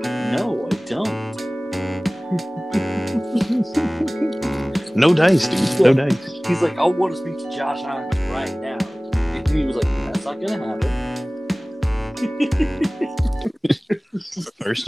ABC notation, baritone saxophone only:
X:1
M:4/4
L:1/16
Q:"Swing 16ths" 1/4=89
K:Bdor
V:1 name="Baritone saxophone" clef=bass
B,,3 z3 A,,2 z2 F,,2 z4 | F,,3 z3 E,,2 z2 C,,2 z4 | B,,3 z3 A,,2 z8 | F,,3 z3 E,,2 z2 C,,2 z4 |
B,,3 z3 A,,2 z2 F,,2 z4 |]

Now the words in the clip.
no i don't. No dice, dude. No dice. he's like i want to speak to Josh Innes right now. And he was like that's not gonna happen First